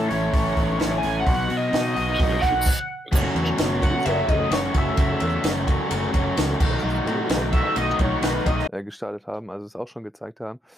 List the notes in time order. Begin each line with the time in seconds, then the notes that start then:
Already playing: A2 E3 C#4
0.08 A1 E3 A3 C#4 E4 A4 C#5, open hi-hat
0.31 A1 E3 A3 C#4 A4, kick, open hi-hat
0.55 A1 A3 B3 C#4 A4, kick, open hi-hat
0.79 A1 E3 A3 C#4 E4 A4, snare, open hi-hat
0.98 G#5
1.03 A1 A3 C#4 A4, open hi-hat
1.20 F#5
1.26 B1 B2 F#3 B3 D#4 F#4, kick, open hi-hat
1.49 B2 B3 D#4 F#4, open hi-hat
1.57 D#5
1.72 B2 F#3 B3 D#4 F#4, snare, open hi-hat
1.93 B1 D#4 F#4 D#5, open hi-hat
1.97 F#3 B3
2.17 B1 F#3 B3 D#4 F#4, kick, open hi-hat
2.41 B1 B3 D#4 F#4 F#5, kick, open hi-hat
2.66 kick, crash
3.12 F#1 F#2 C#3 F#3 A3 C#4 F#4, kick, crash
3.35 E2 F#2 C#3 F#3 A3 C#4 F#4, ride
3.57 F#1 F#2 C#3 F#3 A3 C#4 F#4, snare, ride
3.80 F#2 C#3 F#3 A3 C#4 F#4 F#5, kick, ride
4.05 F#1 F#2 C#3 F#3 A3 C#4 F#4 E5, ride
4.28 F#1 F#2 C#3 F#3 A3 C#4 F#4 D#5, kick, ride
4.51 F#1 F#2 C#3 F#3 A3 C#4 F#4 C#5, snare, ride
4.73 F#1 F#2 C#3 F#3 A3 C#4 F#4 E5, kick, ride
4.96 F#1 F#2 C#3 F#3 A3 C#4 F#4, kick, ride
5.19 E2 F#2 C#3 F#3 A3 C#4 F#4, ride
5.43 F#1 F#2 C#3 F#3 A3 C#4 F#4, snare, ride
5.66 F#2 C#3 F#3 A3 C#4 F#4, kick, ride
5.89 F#1 F#2 C#3 F#3 A3 C#4 F#4, ride
6.13 F#1 F#2 C#3 F#3 A3 C#4 F#4, kick, ride
6.36 C#2 F#2 C#3 F#3 A3 C#4 F#4, snare, ride
6.59 B1 B2 D#3 F#3 A3 D#4 F#4, kick, crash
6.83 B1 B2 D#3 F#3 A3 D#4 F#4
7.05 A2 B2 D#3 F#3 A3 D#4 F#4, ride
7.29 B1 B2 D#3 F#3 A3 D#4 F#4, snare, ride
7.52 B2 D#3 F#3 A3 D#4 F#4 E5, kick, ride
7.75 B1 B2 D#3 F#3 A3 D#4 F#4 D#5, ride
7.98 B1 B2 D#3 F#3 A3 D#4 F#4 C#5, kick, ride
8.22 B1 B2 D#3 F#3 A3 D#4 F#4 B4, snare, ride
8.45 B1 B2 D#3 F#3 A3 D#4 F#4 D#5, kick, ride
8.59 snare